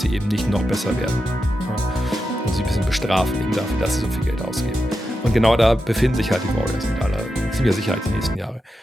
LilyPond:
<<
  \new Staff \with { instrumentName = "Analog synth pad" } { \time 4/4 \key b \phrygian \tempo 4 = 86 <fis b dis' b'>1~ | <fis b dis' b'>1 | <a c' e' c''>1 | }
  \new Staff \with { instrumentName = "Synth arpeggio sound" } { \time 4/4 \key b \phrygian dis16 r16 fis16 b16 dis'16 b16 r16 fis16 dis16 fis16 b16 r16 dis'16 b16 fis16 dis16 | dis16 r16 fis16 b16 dis'16 b16 r16 fis16 dis16 fis16 b16 r16 dis'16 b16 fis16 dis16 | e16 r16 a16 c'16 e'16 c'16 r16 a16 e16 a16 c'16 r16 e'16 c'16 a16 e16 | }
  \new Staff \with { instrumentName = "Analog synth bass" } { \clef bass \time 4/4 \key b \phrygian r8 b,,16 b,,16 r16 b,,16 b,,16 b,,16 r8 b,,16 b,,16 r8 b,,16 b,,16 | r8 b,,16 b,,16 r16 b,,16 b,,16 b,,16 r8 b,,16 b,,16 r8 fis,,16 b,,16 | r8 a,,16 a,,16 r16 a,,16 a,,16 a,,16 r8 a,,16 a,,16 r8 a,,16 a,,16 | }
  \new DrumStaff \with { instrumentName = "Drums" } \drummode { \time 4/4 <hh bd>16 hh16 hh16 hh16 <hh sn>16 hh16 hh16 hh16 <hh bd>16 hh16 hh16 hh16 <hh sn>16 hh16 <hh toml>16 <hh toml>16 | <hh bd>16 hh16 hh16 hh16 <hh sn>16 hh16 hh16 hh16 <hh bd>16 hh16 hh16 hh16 <hh sn>16 hh16 <hh toml>16 hh16 | <hh bd>16 hh16 hh16 hh16 <hh sn>16 hh16 hh16 hh16 <hh bd>16 hh16 hh16 hh16 <hh sn>16 hh16 <hh toml>16 <hh toml>16 | }
>>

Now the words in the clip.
sie eben nicht noch besser werden. Ja. Und sie ein bisschen bestrafen, eben dafür, dass sie so viel Geld ausgeben. Und genau da befinden sich halt die Warriors mit aller ziemlicher Sicherheit die nächsten Jahre.